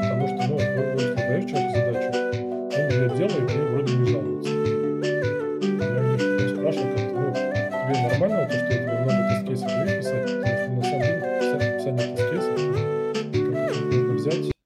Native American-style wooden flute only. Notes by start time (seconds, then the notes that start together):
Already playing: E5
0.20 F#5
0.38 F#5
0.58 D5
0.77 C5
0.97 B4
1.16 D5
1.54 F#5
1.74 D5
1.93 C5
2.12 B4
2.71 D5
2.91 B4
3.10 G4 A4
3.29 F#4
3.48 A4 B4
3.86 F#4
4.44 A4
5.02 D5
5.22 B4
5.40 A4
5.60 G4
5.79 B4
5.98 A4
6.18 B4
6.56 G4
6.76 G4
7.13 F#4
7.33 C5
7.52 D5
7.71 E5
7.90 F#5
8.09 D5
8.29 E5
8.48 D5
8.87 E5
9.07 E5
9.62 E5 F#5
9.86 D5
10.04 C5
10.23 B4
10.43 D5
10.82 F#5
11.01 D5
11.20 C5 D5
11.40 B4
11.58 D5
11.98 D5
12.17 B4
12.36 A4
12.57 F#4
12.77 A4
13.14 A4
13.33 F#4
13.53 E5
13.72 F#4